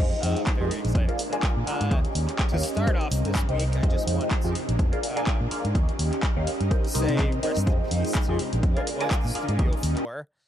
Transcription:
0.00 G#3 D#4 F4 G4 G#4 C5 D#5 G5
0.23 F2, open hi-hat
0.37 closed hi-hat
0.47 kick, clap, closed hi-hat
0.60 F2 F4 G4 G#4 C5 D#5
0.71 D4 A#4 G#5, open hi-hat
0.85 A#1, closed hi-hat
0.95 F2, kick, closed hi-hat
1.08 F4 G#4 A#4 D5 F5, closed hi-hat
1.19 open hi-hat
1.32 F4 G#4 A#4 D5 G#5, closed hi-hat
1.43 F4 G#4 A#4 D5 F5, kick, clap, closed hi-hat
1.57 A#2
1.67 F4 G#4 A#4 D5 F5, open hi-hat
1.81 G#2, closed hi-hat
1.91 D#2 C#4 D#4 G4 A#4 C#5 D#5, kick, closed hi-hat
2.05 closed hi-hat
2.15 D#2, open hi-hat
2.28 clap, closed hi-hat
2.39 kick, clap, closed hi-hat
2.52 D#2 D#4 G4 A#4 C#5 F5
2.63 open hi-hat
2.77 G2, closed hi-hat
2.87 C4 D#4 G4 A#4 C5 G5, kick, closed hi-hat
3.01 closed hi-hat
3.11 C2, open hi-hat
3.25 G2, closed hi-hat
3.35 kick, clap, closed hi-hat
3.49 C2 D#4 G4 A#4 C5 D#5, closed hi-hat
3.60 open hi-hat
3.73 closed hi-hat
3.82 F2 G#3 D#4 F4 G4 G#4 C5 D#5 G5, kick, closed hi-hat
4.07 F2, open hi-hat
4.21 closed hi-hat
4.31 kick, clap, closed hi-hat
4.44 F2 F4 G4 G#4 C5 D#5
4.55 D4 A#4 G#5, open hi-hat
4.69 A#1, closed hi-hat
4.79 F2, kick, closed hi-hat
4.92 F4 G#4 A#4 D5 F5, closed hi-hat
5.03 open hi-hat
5.16 F4 G#4 A#4 D5 G#5, closed hi-hat
5.26 F4 G#4 A#4 D5 F5, kick, clap, closed hi-hat
5.41 A#2
5.50 F4 G#4 A#4 D5 F5, muted fingered electric bass stroke, open hi-hat
5.65 G#2, closed hi-hat
5.75 D#2 C#4 D#4 G4 A#4 C#5 D#5, kick, closed hi-hat
5.89 closed hi-hat
5.99 D#2, open hi-hat
6.13 clap, closed hi-hat
6.23 kick, clap, closed hi-hat
6.36 D#2 D#4 G4 A#4 C#5 F5
6.47 muted fingered electric bass stroke, open hi-hat
6.61 G2, closed hi-hat
6.71 C4 D#4 G4 A#4 C5 G5, kick, closed hi-hat
6.85 closed hi-hat
6.94 C2 D#4 G4 A#4 C5 D#5, open hi-hat
7.09 C3, closed hi-hat
7.19 kick, clap, closed hi-hat
7.32 closed hi-hat
7.43 D#4 G4 A#4 C5 D#5, muted fingered electric bass stroke, open hi-hat
7.57 G2, closed hi-hat
7.66 G#3 D#4 F4 G4 G#4 C5 D#5 G5, kick, closed hi-hat
7.91 F2, open hi-hat
8.05 closed hi-hat
8.15 kick, clap, closed hi-hat
8.28 F2 F4 G4 G#4 C5 D#5
8.39 D4 A#4 G#5, open hi-hat
8.53 A#1, closed hi-hat
8.63 F2, kick, closed hi-hat
8.76 F4 G#4 A#4 D5 F5, closed hi-hat
8.87 open hi-hat
9.00 F4 G#4 A#4 D5 G#5, closed hi-hat
9.11 F4 G#4 A#4 D5 F5, kick, clap, closed hi-hat
9.25 A#2
9.35 F4 G#4 A#4 D5 F5, open hi-hat
9.49 G#2, closed hi-hat
9.58 D#2 C#4 D#4 G4 A#4 C#5 D#5, kick, closed hi-hat
9.73 closed hi-hat
9.83 D#2, open hi-hat
9.97 clap, closed hi-hat

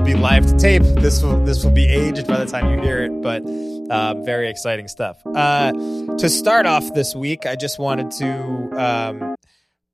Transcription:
Already playing: C4
0.00 F2 F4 G#4 D#5
0.15 snare, shaker
0.31 C#2 C#4 F4 G#4, kick, closed hi-hat, shaker
0.48 closed hi-hat, shaker
0.64 closed hi-hat, shaker
0.80 C#5, kick, shaker
0.97 cross-stick, snare, closed hi-hat, shaker
1.14 closed hi-hat, shaker
1.30 C2 C#4 F4 G#4 C5, closed hi-hat, shaker
1.47 shaker
1.63 C#2 C#5, closed hi-hat, shaker
1.79 closed hi-hat, shaker
1.96 C#4 F4 G#4, snare, closed hi-hat, shaker
2.12 D#5, shaker
2.28 cross-stick, snare, closed hi-hat, shaker
2.45 closed hi-hat, shaker
2.62 C2 C#4 F4 G#4 C#5, closed hi-hat, high timbale, shaker
2.78 high timbale, shaker
2.95 A#3 D#4 G4
3.44 A#3 D#4 G4 D#5
3.94 A#3 D#4 G4 F5
4.11 D#5
4.27 F5
5.25 A#3 D#4 G4 D#5
5.59 A#3 D#4 G4
6.08 A#3 D#4 G4 D#5
6.57 A#3 D#4 G4 G5
6.90 D#5
7.40 D#5
7.57 D#5
7.89 A#3 D#4 G4 G5
8.22 C4 F4 G#4 F5
8.71 C4 F4 G#4 D#5
9.21 C4 F4 G#4 F5

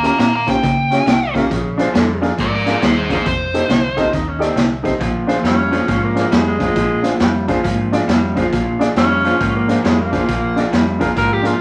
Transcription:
Already playing: D#2 D#3 A#3
0.02 C#4 F4 G4 A#4, snare, closed hi-hat
0.06 F5 A#5
0.18 A#2 D#3 C4 F5 A#5, snare, closed hi-hat
0.36 F5 A#5
0.46 D#3 A#3 C#4 F4 G4 C5, kick, snare, closed hi-hat
0.50 G5
0.62 C#3 D#3 A#3, kick, snare, closed hi-hat
0.91 C#4 F4 G4 C#5, snare, closed hi-hat
1.06 C2 D#3 C4, snare, closed hi-hat
1.34 D#3 A#3 C#4 F4 G4 A#4, kick, snare, closed hi-hat
1.49 A#1 A#2 C#3 F3, kick, snare, closed hi-hat
1.77 F3 D4 F4 G#4 C5, snare, closed hi-hat
1.94 F2 A#2 D3 G3, snare, closed hi-hat
2.21 A#2 F3 D4 F4 G#4 A#4, snare, closed hi-hat
2.38 G#2 A#2 F3 A#4 D5, kick, snare, closed hi-hat
2.55 A#4 D5
2.66 D4 F4 G#4 A#4, snare, closed hi-hat
2.70 A#4 D5
2.82 D#2 A#2 G3 G#4 C5, snare, closed hi-hat
2.98 G#4 C5
3.10 A#2 F3 D4 F4 G#4 A#4, kick, snare, closed hi-hat
3.14 C5
3.25 F1 F2 C3 C5, kick, snare, closed hi-hat
3.54 D#4 G4 A4 C5, snare, closed hi-hat
3.68 C2 F2 D3, snare, closed hi-hat
3.97 F2 C3 D#4 F4 G4 A4 D#5, kick, snare, closed hi-hat
4.12 D#2 F2 C3 D#4, kick, snare, closed hi-hat
4.28 C#4
4.39 D#4 G4 A4 D5, snare, closed hi-hat
4.43 C4
4.56 C2 F2 D3, snare, closed hi-hat
4.83 F2 C3 D#4 G4 A4 C5, kick, snare, closed hi-hat
5.00 A#1 A#2 F3, kick, snare, closed hi-hat
5.27 D4 F4 G#4 C5, snare, closed hi-hat
5.43 F2 A#2 G3 C#4, snare, closed hi-hat
5.71 A#2 F3 D4 F4 G#4 C5, snare, closed hi-hat
5.87 G#2 A#2 F3, kick, snare, closed hi-hat
6.04 A#3
6.15 D4 F4 G#4 C5, snare, closed hi-hat
6.19 A#3
6.32 F2 A#2 G3 G#3, snare, closed hi-hat
6.48 G#3
6.59 A#2 F3 D4 F4 G#4 C5, kick, snare, closed hi-hat
6.76 A#1 A#2 F3, kick, snare, closed hi-hat
7.02 D4 F4 G#4 C5, snare, closed hi-hat
7.20 F2 A#2 G3, snare, closed hi-hat
7.48 A#2 F3 D4 F4 G#4 C5, kick, snare, closed hi-hat
7.64 G#2 A#2 F3, kick, snare, closed hi-hat
7.92 D4 F4 G#4 D5, snare, closed hi-hat
8.08 F2 A#2 G3, snare, closed hi-hat
8.35 A#2 F3 D4 F4 G#4 C5, kick, snare, closed hi-hat
8.52 A#1 A#2 F3, kick, snare, closed hi-hat
8.79 D4 F4 G#4 D5, snare, closed hi-hat
8.96 F2 A#2 G3 C#4, snare, closed hi-hat
9.24 A#2 F3 D4 F4 G#4 C5, snare, closed hi-hat
9.40 G#2 A#2 F3, kick, snare, closed hi-hat
9.56 A#3
9.68 A#3 D4 F4 G#4 C5, snare, closed hi-hat
9.84 F2 A#2 G3 G#3, snare, closed hi-hat
10.01 A#3
10.12 A#2 F3 D4 F4 G#4 C5, kick, snare, closed hi-hat
10.28 A#1 A#2 F3, kick, snare, closed hi-hat
10.56 D4 F4 G#4 D5, snare, closed hi-hat
10.72 F2 A#2 G3, snare, closed hi-hat
10.99 A#2 F3 D4 F4 G#4 A#4, kick, snare, closed hi-hat
11.16 G#2 A#2 F3 A#4, kick, snare, closed hi-hat
11.33 G4
11.42 D4 F4 G#4 A#4, snare, closed hi-hat
11.47 F4

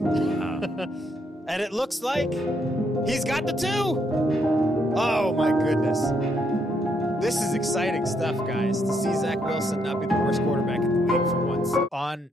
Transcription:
0.02 F2 C4 D#4 G#4 F5
2.15 F2 C5
2.31 G#4
2.45 C4 C5 F5
2.62 C3
2.77 G#3 G#4
2.95 C5 F5
3.10 C5
3.26 G#4
3.43 C4 C5 F5
3.62 C3
3.77 G#4
3.94 C5 F5
4.11 D#2 D#5
4.27 G4
4.43 D#4 D#5 G5
4.60 A#2
4.75 A#3 G4
4.92 D#5 G5
5.06 D#5
5.22 G4
5.37 D#4 D#5 G5 A#5 D#6
5.43 G6
5.55 A#2
5.70 G4
5.85 D#5 G5
6.02 C#3 F5
6.19 F4
6.36 F5 G#5
6.52 G#3
6.69 F3 F4
6.85 F5 G#5
7.01 F5
7.18 F4
7.36 F5 G#5
7.51 G#3
7.68 F4
7.87 F5 G#5
8.02 C3 E5
8.21 G4
8.38 E5 C6
8.54 G3
8.73 G3 G4
8.89 E5 C6
9.05 G4 E5 G5
9.26 G4
9.42 E5 G5 C6 E6
9.48 C7
9.59 G3
9.76 G4
9.93 E5 C6
10.10 F1 F2 G#4 G#5
10.28 G#4
10.45 F4
10.60 F3
10.77 F4
10.94 F3
11.09 C3 C5 C6
11.27 F4
11.43 G#4
11.58 F4
11.73 F3 C#5 C#6

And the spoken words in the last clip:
Uh, and it looks like he's got the two. Oh my goodness. This is exciting stuff, guys. To see Zach Wilson not be the worst quarterback in the league for once on